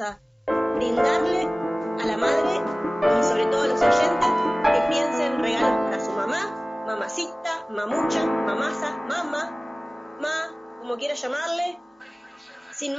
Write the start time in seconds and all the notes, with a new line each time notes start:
0.48 A1 E4 A4 C5
0.74 E3
0.97 A3 A4 C5 F5
1.21 E3
1.42 F3
1.62 E3
1.83 A3
2.03 E3
2.22 A1 G#4 B4 E5
2.44 F3
2.65 G#3
2.84 F3
3.02 A1 F4 A4 D5
3.23 F3
3.44 A3
3.63 F3
3.81 B1 B4 D5 F5
4.03 F3
4.22 A3 B5
4.45 F3
4.64 E2 D5 E5 G#5
4.88 E3
5.13 B3
5.38 E3
5.57 A1 E3 A3 A5
5.61 C4 C5 E5
7.91 A1
7.97 E2
8.03 E3
8.09 A3
8.15 C4
8.21 E4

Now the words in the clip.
a brindarle a la madre y sobre todo a los oyentes que piensen regalos para su mamá, mamacita, mamucha, mamasa, mama, ma, como quiera llamarle. Sin